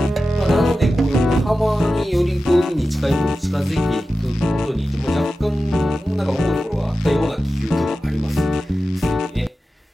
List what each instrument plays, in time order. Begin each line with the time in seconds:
0.00 tenor saxophone G#3, short guiro
0.16 fingered electric bass E1, cowbell, high conga, long guiro
0.48 transistor combo organ B3 E4 G#4, high conga, short guiro
0.60 high conga
0.65 short guiro
0.82 fingered electric bass G#1, cowbell, low conga, long guiro
0.99 high timbale
1.14 fingered electric bass G#1, transistor combo organ B3 E4 F#4, low conga, short guiro
1.31 low timbale, short guiro
1.36 low conga
1.47 fingered electric bass A1, high conga, long guiro
1.80 transistor combo organ C#4 E4 A4, high conga, short guiro
1.96 short guiro
2.12 fingered electric bass C#2, high conga, long guiro
2.45 fingered electric bass E2, transistor combo organ C#4 E4 F#4, high conga, short guiro
2.62 short guiro
2.78 fingered electric bass D2, high conga, long guiro
3.11 transistor combo organ D4 F#4 A4, high conga, short guiro
3.27 short guiro
3.43 fingered electric bass F#2, high conga, long guiro
3.76 fingered electric bass A1, transistor combo organ D4 F#4 A4, high conga, short guiro
3.93 short guiro
4.09 fingered electric bass A1, high conga, long guiro
4.41 transistor combo organ C#4 E4 A4, high conga, short guiro
4.58 short guiro
4.75 fingered electric bass C#2, high conga, long guiro
5.07 fingered electric bass E2, transistor combo organ C#4 E4 A4, high conga, short guiro
5.24 short guiro
5.40 fingered electric bass D2, high conga, long guiro
5.72 transistor combo organ D4 F#4 A4, high conga, short guiro
5.90 short guiro
6.06 fingered electric bass F#2, high conga, long guiro
6.38 fingered electric bass A1, transistor combo organ D4 F#4 A4, high conga, short guiro
6.56 short guiro
6.72 fingered electric bass A1, high conga, long guiro
7.05 transistor combo organ C#4 E4 A4, high conga, short guiro
7.22 short guiro
7.38 fingered electric bass C#2, high conga, long guiro
7.70 fingered electric bass E2, transistor combo organ C#4 E4 A4, high conga, short guiro
7.87 short guiro
8.03 fingered electric bass D2, high conga, long guiro
8.36 transistor combo organ D4 F#4 A4, high conga, short guiro
8.53 short guiro
8.69 fingered electric bass F#2, high conga, long guiro
9.02 fingered electric bass A1, transistor combo organ D4 F#4 A4, high conga, short guiro
9.19 short guiro
9.35 fingered electric bass A1, high conga, long guiro